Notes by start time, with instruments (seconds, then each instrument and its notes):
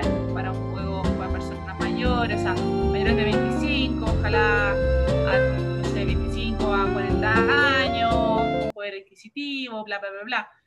0.02 upright bass A1, nylon-string guitar A2 G3 C4 E4, alto saxophone D4, string section A4 G5 C6, kick, cross-stick, closed hi-hat
0.28 closed hi-hat
0.53 closed hi-hat
0.79 upright bass E2, kick, closed hi-hat
1.04 upright bass E2, nylon-string guitar E3 G3 C4 E4, kick, cross-stick, closed hi-hat
1.29 upright bass E2, closed hi-hat
1.54 closed hi-hat
1.79 nylon-string guitar F3 A#3 D4, kick, cross-stick, closed hi-hat
2.04 upright bass G1, nylon-string guitar G2, string section A#4 F6, kick, closed hi-hat
2.31 alto saxophone F4, closed hi-hat
2.56 nylon-string guitar F3 A#3 D4, alto saxophone G4, cross-stick, closed hi-hat
2.81 upright bass D2, kick, closed hi-hat
3.04 upright bass F#1, nylon-string guitar F#2 E3 A#3 C4, alto saxophone G#4, string section C5 A#5 E6, kick, closed hi-hat
3.30 upright bass C#2, nylon-string guitar E3 A#3 C4, alto saxophone F#4, cross-stick, closed hi-hat
3.56 tine electric piano D#4, closed hi-hat
3.82 kick, closed hi-hat
4.06 upright bass F1, nylon-string guitar F2 E3 A3 C4, string section A4 F5, kick, cross-stick, closed hi-hat
4.32 alto saxophone A#4, closed hi-hat
4.57 alto saxophone C5, closed hi-hat
4.82 upright bass C2, kick, closed hi-hat
5.07 upright bass C2, nylon-string guitar C3 E3 A3 C4, alto saxophone D5, kick, cross-stick, closed hi-hat
5.33 upright bass C2, alto saxophone C5, closed hi-hat
5.58 tine electric piano F4, closed hi-hat
5.83 nylon-string guitar A#3 D4 G4, kick, cross-stick, closed hi-hat
6.08 upright bass E1, nylon-string guitar E3, string section D5 G5, kick, closed hi-hat
6.34 closed hi-hat
6.59 nylon-string guitar A#3 D4 G4, cross-stick, closed hi-hat
6.84 upright bass A#1, alto saxophone F#4, kick, closed hi-hat
7.09 upright bass A1, nylon-string guitar A2 G3 C#4 F4, alto saxophone G4, string section C#5 F6, kick, closed hi-hat
7.34 upright bass F2, nylon-string guitar G3 C#4 F4, alto saxophone A#4, cross-stick, closed hi-hat
7.60 alto saxophone C#5, closed hi-hat
7.85 alto saxophone F5, kick, closed hi-hat
8.10 upright bass D2, nylon-string guitar D3 F3 C4 E4, alto saxophone E5, kick, cross-stick, closed hi-hat
8.35 upright bass D2, tine electric piano A4, alto saxophone F5, closed hi-hat
8.54 tine electric piano C5
8.60 closed hi-hat
8.65 alto saxophone E5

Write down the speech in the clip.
este es para un juego para personas mayores, o sea, mayores de 25, ojalá a, no sé, 25 a 40 años, con poder adquisitivo, bla, bla, bla, bla.